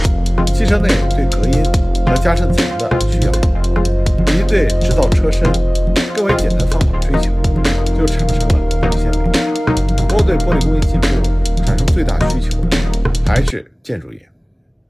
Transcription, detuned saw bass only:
X:1
M:4/4
L:1/8
Q:"Swing 16ths" 1/4=142
K:Ebdor
V:1 name="Detuned saw bass" clef=bass
F,,,2 G,,,4 F,,,2- | F,,,2 F,,,2 z2 A,,,2 | F,,,2 G,,,4 F,,,2- | F,,,2 F,,,2 z2 F,,,2 |
E,,,2 F,,,4 E,,,2- | E,,,2 E,,,2 z2 G,,,2 | E,,,2 F,,,4 E,,,2- | E,,,2 E,,,2 E,,,4 |]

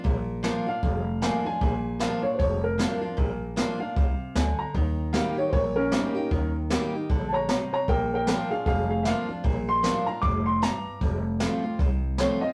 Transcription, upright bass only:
X:1
M:4/4
L:1/8
Q:"Swing" 1/4=153
K:Bb
V:1 name="Upright bass" clef=bass
B,,,3 z F,,,3 z | B,,,3 z F,,,3 z | B,,,3 z C,, z D,, z | E,,3 z B,,,3 z |
E,,3 z B,,,3 z | B,,,3 z F,,,3 z | B,,,3 z F,,,3 z | F,,,3 z C,,3 z |]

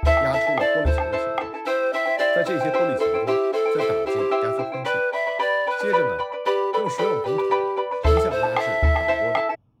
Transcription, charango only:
X:1
M:6/8
L:1/16
Q:3/8=75
K:C
V:1 name="Charango"
[EAcea]2 [EAea] [EAa] [EAcea]2 [EAea] [EAa] [EAcea]2 [EAea] [EAa] | [EGceg]2 [Eceg] [Ecg] [EGceg]2 [Eceg] [Ecg] [EGceg]2 [Eceg] [Ecg] | [EGceg]2 [Eceg] [Ecg] [EGceg]2 [Eceg] [Ecg] [EGceg]2 [Eceg] [Ecg] | [GBdgb]2 [Bdgb] [Bdb] [GBdgb]2 [Bdgb] [Bdb] [GBdgb]2 [Bdgb] [Bdb] |
[GBdgb]2 [Bdgb] [Bdb] [GBdgb]2 [Bdgb] [Bdb] [GBdgb]2 [Bdgb] [Bdb] | [EAcea]2 [EAea] [EAa] [EAcea]2 [EAea] [EAa] [EAcea]2 [EAea] [EAa] |]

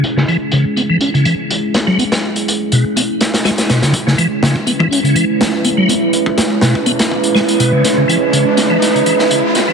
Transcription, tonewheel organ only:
X:1
M:4/4
L:1/16
Q:1/4=123
K:C#m
V:1 name="Tonewheel organ" clef=bass
z C, E, z C, z B, E, C C, E, z3 B, F, | B, z4 z B,, z B, z3 G, z B,, C, | z C, E, z C, z B, E, C C, E, z3 B, F, | B, z4 z B,, z B, z3 G, z B,, C, |
z C, E, z C, z B, E, z C, E, z C, z B, E, |]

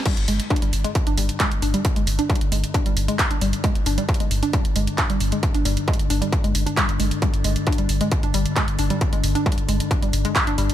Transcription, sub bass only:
X:1
M:4/4
L:1/16
Q:1/4=134
K:Cm
V:1 name="Sub bass" clef=bass
z G,,, G,,, z2 G,,, G,,, z2 G,,, G,,, z2 G,,, G,,, z | z G,,, G,,, z2 G,,, G,,, z2 G,,, G,,, z2 G,,, G,,, z | z G,,, G,,, z2 G,,, G,,, z2 G,,, G,,, z2 G,,, G,,, z | z G,,, G,,, z2 G,,, G,,, z2 G,,, G,,, z2 G,,, G,,, z |
z G,,, G,,, z2 G,,, G,,, z2 G,,, G,,, z2 G,,, G,,, z | z G,,, G,,, z2 G,,, G,,, z2 G,,, G,,, z2 G,,, G,,, z |]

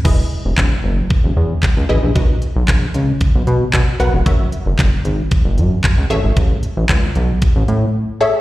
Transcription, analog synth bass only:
X:1
M:4/4
L:1/16
Q:1/4=114
K:Elyd
V:1 name="Analog synth bass" clef=bass
E,,,2 z E,,, E,,,2 F,,,2 z E,,, E,,2 z C,, =A,,, ^A,,, | B,,,2 z B,,, A,,,2 C,,2 z B,,, B,,2 B,, z B,,, ^E,,, | F,,,2 z F,,, F,,,2 G,,,2 z F,,, F,,2 z C,, =A,,, G,,, | =A,,,2 z A,,, C,,2 B,,,2 z A,,, =A,,2 z4 |]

